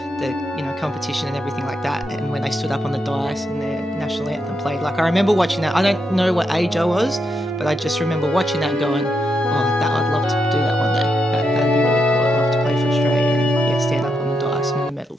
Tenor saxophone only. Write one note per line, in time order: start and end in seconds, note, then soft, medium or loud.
0.00 0.44 D4 soft
0.43 0.87 C#4 soft
0.85 2.08 B3 soft
2.07 4.34 A3 soft
4.34 5.46 B3 soft
5.49 5.88 C#4 soft
5.87 6.27 B3 soft
6.26 6.64 A3 medium
6.63 7.52 G#3 soft
7.80 8.18 B3 medium
8.20 8.64 C#4 medium
8.63 9.06 D4 medium
9.04 9.44 C#4 medium
9.44 9.83 B3 medium
9.84 10.25 B3 medium
10.24 11.44 C#4 medium
11.42 11.83 D4 medium
11.83 12.22 B3 medium
12.23 12.66 C#4 medium
12.64 13.08 D4 medium
13.09 13.57 D4 medium
13.56 14.05 E4 medium
14.03 14.89 F#4 medium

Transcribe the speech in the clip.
the you know competition and everything like that and when they stood up on the dais and their national anthem played like I remember watching that I don't know what age I was but I just remember watching that and going oh, that I'd love to do that one day. That that'd be really cool. I'd love to play for Australia and yeah, stand up on the dice and win a medal.